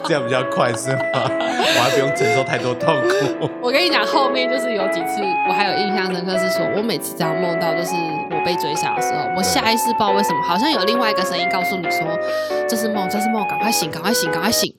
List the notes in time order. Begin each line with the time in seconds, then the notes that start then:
Already playing: E2 E3 D4 G#4 C#5
0.15 B1 C#5, kick, closed hi-hat
0.37 A1 A2 G#3 C#4 E4, kick, cross-stick, closed hi-hat
0.59 closed hi-hat
0.81 E5, closed hi-hat
1.03 E2, kick, closed hi-hat
1.25 E2 E3 G#3 C#4 E4 E5, kick, cross-stick, closed hi-hat
1.47 E2 F#5, closed hi-hat
1.70 G#3 C#4 E4 E5, cross-stick, closed hi-hat
1.79 F#5
1.86 E5
1.92 F3 B3, kick, closed hi-hat
2.14 G1 G2 F5, kick, closed hi-hat
2.36 closed hi-hat
2.58 F3 B3 E4, cross-stick, closed hi-hat
2.80 D2 D5, kick, closed hi-hat
3.02 D2 D3, kick, closed hi-hat
3.23 D2 F3 B3 E4, cross-stick, closed hi-hat
3.46 closed hi-hat
3.68 C#5, kick, closed hi-hat
3.89 F#1 F#3 A3 E4 G#4, kick, cross-stick, closed hi-hat
4.12 A3 E4 G#4, closed hi-hat
4.34 E5, closed hi-hat
4.56 C#2, kick, closed hi-hat
4.78 C#2 C#3 A3 E4 G#4 E5, kick, cross-stick, closed hi-hat
5.00 C#2 F#5, closed hi-hat
5.22 G#5, cross-stick, closed hi-hat
5.44 G3 D4 F#4, kick, closed hi-hat
5.66 E1 E3 F#5, kick, closed hi-hat
5.88 G3 D4 F#4, closed hi-hat
6.10 cross-stick, closed hi-hat
6.32 B1 E5, kick, closed hi-hat
6.54 A1 A2 G3 C#4 E4, kick, closed hi-hat
6.76 E2, cross-stick, closed hi-hat
6.98 closed hi-hat
7.20 G#3 C#4 F#4 E5, kick, closed hi-hat
7.42 D2 D3, kick, cross-stick, closed hi-hat
7.64 G#3 C#4 F#4, closed hi-hat
7.87 G#5, closed hi-hat
8.09 A1, kick, closed hi-hat
8.31 A1 A2 G#3 C#4 F#4 G#5, kick, cross-stick, closed hi-hat
8.53 A1 A5, closed hi-hat
8.75 G#5, cross-stick, closed hi-hat
8.96 C4 F#4 B4 F#5, kick, closed hi-hat
9.19 D2 D3, kick, closed hi-hat
9.41 C4 F#4 B4, closed hi-hat
9.63 A5, cross-stick, closed hi-hat
9.85 A1, kick, closed hi-hat
10.07 A1 A2 C4 F#4 B4 A5, kick, closed hi-hat
10.29 A1 B5, cross-stick, closed hi-hat
10.51 A5, closed hi-hat
10.73 G3 F4 C#5, kick, closed hi-hat
10.95 C#2 C#3, kick, cross-stick, closed hi-hat
11.17 G3 C4 F4, closed hi-hat
11.39 F5, closed hi-hat
11.61 G#1, kick, closed hi-hat
11.83 G#1 G#2 G3 C4 F4 F5, kick, cross-stick, closed hi-hat
12.05 G#1 D#5, closed hi-hat
12.28 cross-stick, closed hi-hat
12.50 A3 D4 F#4 D5, kick, closed hi-hat
12.72 B1 B2, kick, closed hi-hat
12.94 A3 D4 F#4 F#5, closed hi-hat
13.16 cross-stick, closed hi-hat
13.38 F#2 G#5, kick, closed hi-hat
13.60 E2 E3 B3 D4 G#4, kick, closed hi-hat
13.82 B1, cross-stick, closed hi-hat
14.04 B4, closed hi-hat
14.26 B3 D#4 G#4, kick, closed hi-hat
14.48 E2 E3 D#5, kick, cross-stick, closed hi-hat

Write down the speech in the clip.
这样比较快是吗？我还不用承受太多痛苦。我跟你讲，后面就是有几次我还有印象深刻，是说我每次只要梦到就是我被追杀的时候，我下意识不知道为什么，好像有另外一个声音告诉你说这是梦，这是梦，赶快醒，赶快醒，赶快醒。